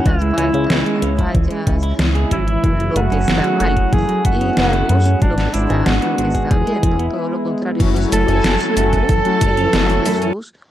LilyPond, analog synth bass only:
\new Staff \with { instrumentName = "Analog synth bass" } { \clef bass \time 4/4 \key fis \minor \tempo 4 = 93 cis,8 cis,16 cis,16 cis,16 r16 cis,8 cis,16 r16 cis,8 cis,8 gis,,8 | fis,,8 fis,,16 fis,,16 fis,,16 r16 fis,,8 fis,,16 r16 fis,,8 fis,,8 fis,8 | gis,,8 gis,,16 gis,,16 gis,,16 r16 gis,,8 e,,16 r16 e,,8 r4 | fis,,8 fis,,16 fis,,16 fis,,16 r16 fis,,8 fis,,16 r16 fis,,8 fis,,8 fis,8 | }